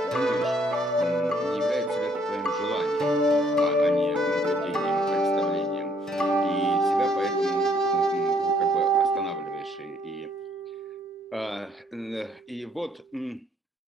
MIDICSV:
0, 0, Header, 1, 5, 480
1, 0, Start_track
1, 0, Tempo, 571973
1, 116, Time_signature, 2, 2, 24, 8
1, 3476, Tempo, 601805
1, 3956, Tempo, 668151
1, 4436, Tempo, 802139
1, 6356, Tempo, 829876
1, 9105, End_track
2, 0, Start_track
2, 0, Title_t, "Dizi"
2, 0, Program_c, 0, 73
2, 66, Note_on_c, 0, 74, 54
2, 117, Note_on_c, 0, 71, 84
2, 129, Note_off_c, 0, 74, 0
2, 374, Note_on_c, 0, 76, 75
2, 387, Note_off_c, 0, 71, 0
2, 626, Note_on_c, 0, 74, 73
2, 639, Note_off_c, 0, 76, 0
2, 863, Note_on_c, 0, 71, 67
2, 876, Note_off_c, 0, 74, 0
2, 1027, Note_off_c, 0, 71, 0
2, 1032, Note_on_c, 0, 71, 44
2, 1096, Note_on_c, 0, 69, 69
2, 1109, Note_off_c, 0, 71, 0
2, 1331, Note_off_c, 0, 69, 0
2, 1336, Note_on_c, 0, 74, 75
2, 1560, Note_off_c, 0, 74, 0
2, 1582, Note_on_c, 0, 71, 68
2, 1822, Note_on_c, 0, 69, 72
2, 1834, Note_off_c, 0, 71, 0
2, 2057, Note_off_c, 0, 69, 0
2, 2069, Note_on_c, 0, 71, 71
2, 2309, Note_on_c, 0, 69, 73
2, 2321, Note_off_c, 0, 71, 0
2, 2539, Note_on_c, 0, 74, 75
2, 2551, Note_off_c, 0, 69, 0
2, 3257, Note_off_c, 0, 74, 0
2, 3485, Note_on_c, 0, 71, 80
2, 3702, Note_off_c, 0, 71, 0
2, 3725, Note_on_c, 0, 69, 81
2, 3796, Note_off_c, 0, 69, 0
2, 3801, Note_on_c, 0, 81, 34
2, 3817, Note_off_c, 0, 81, 0
2, 3845, Note_on_c, 0, 76, 31
2, 3888, Note_off_c, 0, 76, 0
2, 3892, Note_on_c, 0, 74, 37
2, 3915, Note_off_c, 0, 74, 0
2, 3920, Note_on_c, 0, 71, 38
2, 3937, Note_off_c, 0, 71, 0
2, 3941, Note_on_c, 0, 69, 47
2, 3974, Note_on_c, 0, 67, 60
2, 3985, Note_off_c, 0, 69, 0
2, 4669, Note_off_c, 0, 67, 0
2, 4908, Note_on_c, 0, 67, 69
2, 7054, Note_off_c, 0, 67, 0
2, 9105, End_track
3, 0, Start_track
3, 0, Title_t, "Hammered dulcimer"
3, 0, Program_c, 1, 15
3, 0, Note_on_c, 1, 69, 76
3, 0, Note_on_c, 1, 71, 68
3, 0, Note_on_c, 1, 74, 70
3, 0, Note_on_c, 1, 76, 75
3, 0, Note_on_c, 1, 79, 81
3, 118, Note_off_c, 1, 71, 0
3, 121, Note_on_c, 1, 71, 68
3, 343, Note_off_c, 1, 76, 0
3, 346, Note_on_c, 1, 76, 71
3, 590, Note_off_c, 1, 74, 0
3, 593, Note_on_c, 1, 74, 65
3, 681, Note_off_c, 1, 79, 0
3, 839, Note_off_c, 1, 71, 0
3, 843, Note_on_c, 1, 71, 63
3, 1081, Note_off_c, 1, 69, 0
3, 1084, Note_on_c, 1, 69, 62
3, 1569, Note_off_c, 1, 71, 0
3, 1572, Note_on_c, 1, 71, 60
3, 1800, Note_off_c, 1, 69, 0
3, 1803, Note_on_c, 1, 69, 62
3, 2047, Note_off_c, 1, 71, 0
3, 2050, Note_on_c, 1, 71, 67
3, 2270, Note_off_c, 1, 76, 0
3, 2275, Note_off_c, 1, 69, 0
3, 2278, Note_on_c, 1, 69, 58
3, 2520, Note_off_c, 1, 74, 0
3, 2524, Note_on_c, 1, 74, 63
3, 3014, Note_off_c, 1, 74, 0
3, 3017, Note_on_c, 1, 74, 58
3, 3484, Note_off_c, 1, 71, 0
3, 3487, Note_on_c, 1, 71, 76
3, 3657, Note_off_c, 1, 71, 0
3, 3660, Note_on_c, 1, 71, 53
3, 3713, Note_off_c, 1, 69, 0
3, 3716, Note_on_c, 1, 69, 70
3, 3956, Note_on_c, 1, 67, 61
3, 4821, Note_off_c, 1, 74, 0
3, 4904, Note_off_c, 1, 67, 0
3, 4907, Note_on_c, 1, 67, 66
3, 4980, Note_off_c, 1, 67, 0
3, 4982, Note_on_c, 1, 67, 50
3, 5042, Note_off_c, 1, 67, 0
3, 5044, Note_on_c, 1, 67, 51
3, 5098, Note_off_c, 1, 67, 0
3, 5101, Note_on_c, 1, 67, 42
3, 5162, Note_off_c, 1, 67, 0
3, 5165, Note_on_c, 1, 67, 59
3, 5222, Note_off_c, 1, 67, 0
3, 5224, Note_on_c, 1, 67, 47
3, 5284, Note_off_c, 1, 67, 0
3, 5286, Note_on_c, 1, 67, 57
3, 5349, Note_off_c, 1, 67, 0
3, 5352, Note_on_c, 1, 67, 52
3, 5413, Note_off_c, 1, 67, 0
3, 5415, Note_on_c, 1, 67, 49
3, 5444, Note_off_c, 1, 71, 0
3, 5469, Note_off_c, 1, 67, 0
3, 5472, Note_on_c, 1, 67, 48
3, 5527, Note_off_c, 1, 67, 0
3, 5529, Note_on_c, 1, 67, 63
3, 5591, Note_off_c, 1, 67, 0
3, 5593, Note_on_c, 1, 67, 50
3, 5606, Note_off_c, 1, 69, 0
3, 5654, Note_off_c, 1, 67, 0
3, 5656, Note_on_c, 1, 67, 56
3, 5712, Note_off_c, 1, 67, 0
3, 5715, Note_on_c, 1, 67, 50
3, 5773, Note_off_c, 1, 67, 0
3, 5775, Note_on_c, 1, 67, 55
3, 5835, Note_off_c, 1, 67, 0
3, 5837, Note_on_c, 1, 67, 49
3, 5894, Note_off_c, 1, 67, 0
3, 5897, Note_on_c, 1, 67, 49
3, 5955, Note_off_c, 1, 67, 0
3, 5958, Note_on_c, 1, 67, 48
3, 6023, Note_off_c, 1, 67, 0
3, 6025, Note_on_c, 1, 67, 58
3, 6083, Note_off_c, 1, 67, 0
3, 6086, Note_on_c, 1, 67, 47
3, 6151, Note_off_c, 1, 67, 0
3, 6154, Note_on_c, 1, 67, 60
3, 6218, Note_off_c, 1, 67, 0
3, 6221, Note_on_c, 1, 67, 47
3, 6275, Note_off_c, 1, 67, 0
3, 6278, Note_on_c, 1, 67, 60
3, 6350, Note_off_c, 1, 67, 0
3, 6353, Note_on_c, 1, 67, 53
3, 6422, Note_off_c, 1, 67, 0
3, 6424, Note_on_c, 1, 67, 56
3, 6473, Note_off_c, 1, 67, 0
3, 6475, Note_on_c, 1, 67, 45
3, 6543, Note_off_c, 1, 67, 0
3, 6546, Note_on_c, 1, 67, 58
3, 6600, Note_off_c, 1, 67, 0
3, 6602, Note_on_c, 1, 67, 51
3, 6661, Note_off_c, 1, 67, 0
3, 6663, Note_on_c, 1, 67, 60
3, 8479, Note_off_c, 1, 67, 0
3, 9105, End_track
4, 0, Start_track
4, 0, Title_t, "Guzheng"
4, 0, Program_c, 2, 107
4, 93, Note_on_c, 2, 47, 55
4, 1564, Note_off_c, 2, 47, 0
4, 2514, Note_on_c, 2, 50, 54
4, 2773, Note_on_c, 2, 57, 42
4, 2996, Note_on_c, 2, 62, 46
4, 3718, Note_off_c, 2, 57, 0
4, 3950, Note_off_c, 2, 50, 0
4, 3950, Note_on_c, 2, 55, 53
4, 3956, Note_off_c, 2, 62, 0
4, 4191, Note_on_c, 2, 62, 43
4, 4824, Note_off_c, 2, 55, 0
4, 4831, Note_on_c, 2, 55, 45
4, 4852, Note_off_c, 2, 62, 0
4, 4860, Note_on_c, 2, 62, 46
4, 4895, Note_on_c, 2, 67, 48
4, 7258, Note_off_c, 2, 67, 0
4, 7662, Note_off_c, 2, 62, 0
4, 8390, Note_off_c, 2, 55, 0
4, 9105, End_track
5, 0, Start_track
5, 0, Title_t, "Drums"
5, 128, Note_on_c, 9, 76, 58
5, 212, Note_off_c, 9, 76, 0
5, 610, Note_on_c, 9, 76, 42
5, 610, Note_on_c, 9, 77, 44
5, 694, Note_off_c, 9, 76, 0
5, 694, Note_off_c, 9, 77, 0
5, 1103, Note_on_c, 9, 76, 53
5, 1187, Note_off_c, 9, 76, 0
5, 1591, Note_on_c, 9, 77, 43
5, 1675, Note_off_c, 9, 77, 0
5, 2061, Note_on_c, 9, 76, 57
5, 2145, Note_off_c, 9, 76, 0
5, 2532, Note_on_c, 9, 77, 47
5, 2616, Note_off_c, 9, 77, 0
5, 3004, Note_on_c, 9, 76, 55
5, 3088, Note_off_c, 9, 76, 0
5, 3478, Note_on_c, 9, 77, 43
5, 3558, Note_off_c, 9, 77, 0
5, 3962, Note_on_c, 9, 76, 52
5, 4034, Note_off_c, 9, 76, 0
5, 4445, Note_on_c, 9, 76, 41
5, 4505, Note_off_c, 9, 76, 0
5, 4909, Note_on_c, 9, 76, 65
5, 4968, Note_off_c, 9, 76, 0
5, 9105, End_track
0, 0, End_of_file